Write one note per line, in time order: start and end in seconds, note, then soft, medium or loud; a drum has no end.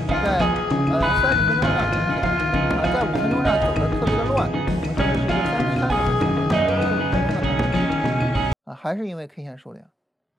0.08 0.33 C#2 medium
0.08 0.28 C#3 loud
0.08 0.29 F3 medium
0.08 0.31 F3 medium
0.08 0.31 B3 medium
0.08 0.29 B3 medium
0.08 0.31 D#4 medium
0.08 0.29 D#4 medium
0.08 0.29 G#4 medium
0.08 0.19 F5 medium
0.08 kick loud
0.08 ride bell medium
0.13 0.26 F4 loud
0.26 snare soft
0.26 high conga medium
0.39 0.59 F3 medium
0.39 0.50 F3 loud
0.39 0.59 B3 medium
0.39 0.59 D#4 medium
0.39 0.60 G#4 medium
0.39 0.98 G#4 loud
0.39 0.98 G#5 medium
0.39 kick medium
0.39 snare medium
0.39 ride bell medium
0.39 claves medium
0.56 ride bell medium
0.70 0.95 C#3 loud
0.70 0.89 C#3 loud
0.70 0.93 F3 medium
0.70 0.93 B3 medium
0.70 0.93 D#4 medium
0.70 snare soft
0.70 ride bell soft
0.70 high conga soft
0.87 high conga medium
0.87 claves medium
1.00 1.25 C#2 medium
1.00 1.21 F3 medium
1.00 1.21 B3 medium
1.00 1.21 D#4 medium
1.00 1.21 G#4 medium
1.00 1.65 B4 loud
1.00 1.59 B5 medium
1.00 kick medium
1.00 open hi-hat medium
1.00 low conga medium
1.17 kick medium
1.17 snare soft
1.17 ride bell medium
1.17 high conga medium
1.30 1.45 G#1 loud
1.30 1.42 D#3 medium
1.30 1.53 F3 medium
1.30 1.53 B3 medium
1.30 1.53 D#4 medium
1.30 snare soft
1.30 ride bell medium
1.30 claves medium
1.48 1.66 D#3 medium
1.48 snare soft
1.62 1.76 G#1 loud
1.62 1.82 F3 medium
1.62 1.82 B3 medium
1.62 1.83 D#4 medium
1.62 2.24 F4 loud
1.62 1.83 G#4 medium
1.62 2.22 F5 medium
1.62 snare medium
1.62 ride bell soft
1.62 high conga loud
1.62 low conga medium
1.79 2.03 G#1 medium
1.79 snare soft
1.79 ride bell medium
1.92 2.15 F3 medium
1.92 2.15 B3 medium
1.92 2.15 D#4 medium
1.92 ride bell medium
1.92 high conga medium
1.92 claves medium
2.09 2.18 C#3 medium
2.09 2.28 D#4 soft
2.09 2.27 G#4 soft
2.09 muted clean electric guitar stroke soft
2.23 2.36 C#2 loud
2.23 2.34 F3 medium
2.23 2.82 F4 loud
2.23 2.81 F5 medium
2.23 kick medium
2.23 snare soft
2.23 ride bell medium
2.23 low conga loud
2.39 2.49 D#3 medium
2.39 ride bell medium
2.39 high conga soft
2.39 claves medium
2.52 2.78 C#2 medium
2.52 2.73 C#3 medium
2.52 2.75 F3 medium
2.52 2.73 F3 medium
2.52 2.75 B3 medium
2.52 2.74 B3 medium
2.52 2.75 D#4 loud
2.52 2.74 D#4 medium
2.52 2.74 G#4 medium
2.52 kick loud
2.52 ride bell medium
2.71 high conga loud
2.84 3.04 F3 medium
2.84 2.94 F3 medium
2.84 3.04 B3 medium
2.84 3.04 D#4 medium
2.84 3.14 F4 medium
2.84 3.04 G#4 medium
2.84 3.12 F5 medium
2.84 kick medium
2.84 snare medium
2.84 ride bell medium
2.84 claves medium
3.01 3.10 D#3 medium
3.01 ride bell medium
3.14 3.39 C#3 loud
3.14 3.34 C#3 medium
3.14 3.37 F3 medium
3.14 3.37 B3 medium
3.14 3.37 D#4 medium
3.14 3.45 F4 medium
3.14 3.43 F5 medium
3.14 snare soft
3.14 ride bell soft
3.14 high conga soft
3.31 high conga loud
3.31 claves medium
3.45 3.70 C#2 medium
3.45 3.65 F3 medium
3.45 3.65 B3 medium
3.45 3.65 D#4 medium
3.45 3.54 D#4 medium
3.45 3.66 G#4 medium
3.45 3.50 D#5 medium
3.45 kick medium
3.45 snare soft
3.45 open hi-hat medium
3.45 high conga medium
3.45 low conga medium
3.62 4.65 G#4 medium
3.62 4.65 G#5 medium
3.62 kick medium
3.62 ride bell medium
3.62 high conga medium
3.76 3.89 G#1 loud
3.76 3.87 D#3 medium
3.76 3.99 F3 medium
3.76 3.99 B3 medium
3.76 3.99 D#4 medium
3.76 ride bell medium
3.76 high conga soft
3.76 low conga medium
3.76 claves medium
3.92 4.11 D#3 medium
3.92 kick medium
4.05 4.20 G#1 loud
4.05 4.26 F3 medium
4.05 4.26 B3 medium
4.05 4.26 D#4 medium
4.05 4.26 G#4 medium
4.05 snare medium
4.05 ride bell medium
4.05 high conga loud
4.05 low conga medium
4.22 4.47 G#1 loud
4.22 snare soft
4.37 4.59 F3 medium
4.37 4.60 B3 medium
4.37 4.60 D#4 loud
4.37 ride bell medium
4.37 high conga medium
4.37 claves medium
4.54 4.63 C#3 medium
4.54 4.72 B3 medium
4.54 4.72 D#4 medium
4.54 4.71 G#4 medium
4.67 4.81 C#2 medium
4.67 4.78 F3 medium
4.67 kick medium
4.67 snare soft
4.67 open hi-hat medium
4.67 low conga medium
4.83 4.92 D#3 medium
4.83 ride bell medium
4.83 high conga soft
4.83 claves medium
4.97 5.23 B1 loud
4.97 5.16 C#3 medium
4.97 5.19 F#3 medium
4.97 5.20 G#3 medium
4.97 5.20 C#4 medium
4.97 5.13 C#4 loud
4.97 5.19 C#4 medium
4.97 5.20 D#4 loud
4.97 5.19 D#4 medium
4.97 5.19 G#4 medium
4.97 5.08 C#5 medium
4.97 kick loud
4.97 ride bell medium
5.15 snare soft
5.15 high conga medium
5.28 5.39 F3 medium
5.28 5.49 F#3 medium
5.28 5.49 C#4 medium
5.28 5.49 D#4 medium
5.28 5.87 F4 loud
5.28 5.50 G#4 medium
5.28 5.87 F5 medium
5.28 kick medium
5.28 snare medium
5.28 ride bell medium
5.28 claves medium
5.45 5.54 D#3 medium
5.45 snare soft
5.45 ride bell medium
5.59 5.84 B2 loud
5.59 5.78 C#3 medium
5.59 5.82 G#3 medium
5.59 5.82 C#4 medium
5.59 5.82 D#4 medium
5.59 ride bell medium
5.59 high conga soft
5.76 snare soft
5.76 high conga medium
5.76 claves medium
5.90 6.14 B1 medium
5.90 6.10 C#4 medium
5.90 6.11 D#4 medium
5.90 6.11 G#4 medium
5.90 6.54 G#4 loud
5.90 6.48 G#5 loud
5.90 kick medium
5.90 open hi-hat medium
5.90 low conga medium
6.06 kick medium
6.06 ride bell medium
6.06 high conga medium
6.20 6.34 F#2 loud
6.20 6.32 D#3 loud
6.20 6.43 G#3 medium
6.20 6.43 C#4 medium
6.20 6.43 D#4 medium
6.20 ride bell medium
6.20 high conga soft
6.20 low conga medium
6.20 claves medium
6.37 6.56 D#3 medium
6.50 6.64 F#2 loud
6.50 6.71 F#3 medium
6.50 6.72 C#4 medium
6.50 6.68 D#4 loud
6.50 6.72 D#4 medium
6.50 6.72 G#4 medium
6.50 6.70 D#5 medium
6.50 snare medium
6.50 ride bell medium
6.50 high conga loud
6.50 low conga medium
6.68 6.93 F#2 loud
6.68 7.10 B3 loud
6.68 7.10 B4 medium
6.68 ride bell medium
6.80 7.04 G#3 medium
6.80 7.03 C#4 medium
6.80 7.03 D#4 medium
6.80 ride bell medium
6.80 high conga medium
6.80 claves medium
6.98 7.07 C#3 medium
6.98 7.17 C#4 soft
6.98 7.17 D#4 soft
6.98 7.17 G#4 medium
7.12 7.26 B1 loud
7.12 7.23 F3 medium
7.12 8.53 C#4 loud
7.12 8.53 C#5 medium
7.12 kick medium
7.12 snare soft
7.12 ride bell medium
7.12 low conga loud
7.29 7.38 D#3 medium
7.29 snare soft
7.29 ride bell medium
7.29 high conga soft
7.29 claves medium
7.42 7.68 B1 loud
7.42 7.61 C#3 medium
7.42 7.63 F#3 medium
7.42 7.65 G#3 medium
7.42 7.65 C#4 medium
7.42 7.63 C#4 medium
7.42 7.65 D#4 medium
7.42 7.63 D#4 medium
7.42 7.64 G#4 medium
7.42 kick loud
7.42 ride bell soft
7.59 snare soft
7.59 high conga loud
7.73 7.84 F3 medium
7.73 7.93 F#3 medium
7.73 7.94 C#4 medium
7.73 7.94 D#4 medium
7.73 7.94 G#4 medium
7.73 kick medium
7.73 snare medium
7.73 ride bell medium
7.73 claves medium
7.90 7.99 D#3 medium
7.90 ride bell medium
8.04 8.28 B2 loud
8.04 8.23 C#3 medium
8.04 8.26 G#3 loud
8.04 8.26 C#4 medium
8.04 8.26 D#4 loud
8.04 snare soft
8.04 ride bell medium
8.04 high conga soft
8.21 high conga medium
8.21 claves medium
8.34 8.53 B1 medium
8.34 8.53 F#3 medium
8.34 8.53 C#4 medium
8.34 8.53 D#4 medium
8.34 8.53 G#4 medium
8.34 kick medium
8.34 open hi-hat medium
8.34 low conga medium